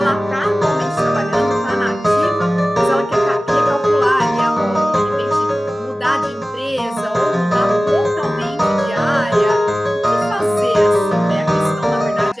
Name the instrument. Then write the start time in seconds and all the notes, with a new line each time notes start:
harpsichord
Already playing: G3 G4 D5
0.08 G#2
0.44 G#2
0.62 C3 D#3 D#4 C5
0.80 F4
0.97 A#2 G4 D#5
1.15 G4
1.33 G#2 A#3 F4 D5
1.51 C5
1.68 G2 G5
1.87 F5
2.05 G#2 G#3 D#5
2.23 D5
2.41 F3
2.58 D5
2.76 C#3 A#3 G4 A#4
3.12 C3 G#3 F4
3.48 A#2 C4 D#4 G#4
3.66 C#4
3.84 G#2 G#4
4.02 G4
4.20 D#2 A#3 F4 A#4
4.39 D#4
4.57 G2
4.75 D#4
4.94 G#2 C4 G#4 C5
5.12 C#4
5.31 D#4
5.49 C#4
5.68 C4
6.05 D#4
6.23 C#4
6.42 C4
6.78 A#3
6.97 G#3
7.15 C3 G#3 C5
7.33 F3
7.51 A#2 G3 D#5
7.69 G#3
7.87 G#2 C#5
8.05 C5
8.23 D#2 G5
8.41 F5
8.59 G2 G3 A#4 D#5
8.78 C#5
8.96 A#2 D#3
9.14 C#5
9.32 C3 G#3 G#4 C5
9.49 A#4
9.68 G#2 C5
9.86 C#5
10.04 A#2 F4 D#5
10.21 F5
10.40 G#2
10.57 D#5
10.75 G#2 G#3 D#4 C5
10.94 G3
11.12 A#2 F3
11.29 D#3
11.48 G2 D#3 G4 D#5
11.65 C5
11.83 D3 A#3 D5
12.00 D#5
12.19 C3 G#3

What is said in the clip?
lá está atualmente trabalhando, está na ativa, mas ela quer recalcular ali a rota, de repente mudar de empresa ou mudar totalmente de área. O que fazer assim, né? A questão, na verdade,